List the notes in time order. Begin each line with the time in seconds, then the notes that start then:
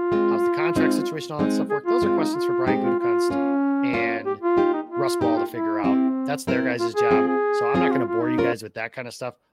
Already playing: F4
0.12 G#3 C4 F4
0.76 G#3 C4 D#4
1.39 G#3 C4 D#4
1.70 G#4
1.86 F4
2.02 G#3 C4 F4
2.19 D#4
2.35 F4
2.67 G#3 C4 D#4 G4
2.83 F4
3.00 F4
3.30 A#3 C#4 F4
3.93 A#3 C#4 F4
4.26 G4
4.42 F4
4.57 A#3 D#4 G4
4.73 D#4
4.90 F4
5.21 A#3 D#4 G4
5.36 F4
5.53 E4
5.84 C4 E4 G4
6.47 C4 E4 A#4
6.80 F4
6.96 G#4
7.11 C4 F4 G#4
7.28 G#4
7.74 C4 F4 G#4
7.91 F4
8.08 F4
8.23 D#4
8.38 C#4 F4 A#4